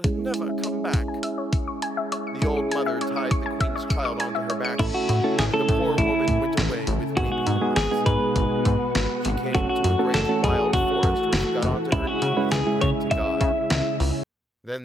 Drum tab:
CC |--------|--------|x-------|--------|
HH |xxxxxxxx|xxxxxxxx|xxxxxxxx|xxxxxxxx|
SD |--------|--------|--o---o-|--o---o-|
BD |o--o-o--|o--ooo--|o--ooo--|o--ooo--|

CC |--------|--------|
HH |xxxxxxxx|xxxxxxxo|
SD |--o---o-|--o---o-|
BD |o--ooo--|o--ooo--|